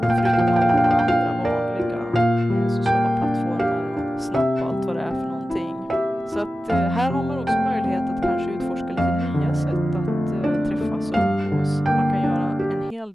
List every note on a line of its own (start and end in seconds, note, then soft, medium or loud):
0.02 2.11 A#2 medium
0.02 0.11 F5 medium
0.10 0.18 G5 medium
0.18 0.26 F5 medium
0.25 0.33 G5 medium
0.33 0.41 F5 medium
0.38 1.76 F3 medium
0.38 0.47 G5 medium
0.48 0.55 F5 medium
0.56 0.63 G5 medium
0.62 0.70 F5 medium
0.69 0.77 G5 medium
0.73 2.12 D4 medium
0.73 0.85 F5 medium
0.84 0.92 G5 medium
0.91 0.99 F5 medium
0.99 1.07 G5 medium
1.08 1.78 F4 medium
1.08 1.46 F5 medium
1.45 2.14 A#4 medium
1.45 2.18 D5 medium
1.79 2.14 F4 medium
2.13 4.30 A#2 medium
2.13 2.89 F5 medium
2.50 3.94 G3 medium
2.86 4.31 A#3 medium
2.86 3.62 G5 medium
3.23 3.95 D4 medium
3.59 4.32 G4 medium
3.59 4.31 F5 medium
3.97 4.33 D4 soft
4.34 6.66 C3 medium
4.34 5.89 E5 medium
4.71 6.27 G3 soft
5.10 6.67 C4 soft
5.50 6.30 E4 soft
5.90 6.69 G4 medium
5.90 6.73 E5 medium
6.32 6.70 E4 soft
6.70 8.95 F2 medium
6.70 7.49 F5 medium
7.10 8.57 C3 soft
7.47 8.95 A3 soft
7.47 8.19 G5 medium
7.84 8.58 C4 soft
8.23 8.96 F4 medium
8.23 8.96 F5 medium
8.60 8.97 C4 medium
8.97 11.12 F2 medium
8.97 10.49 F5 medium
9.34 10.76 D3 medium
9.72 11.12 F3 medium
10.08 10.79 A3 medium
10.44 11.14 D4 medium
10.44 11.17 D5 medium
10.81 11.15 A3 medium
11.14 12.90 G2 medium
11.14 11.88 F5 medium
11.52 12.90 D3 medium
11.86 12.90 A#3 medium
11.86 12.90 G5 medium
12.23 12.90 D4 medium
12.59 12.90 G4 medium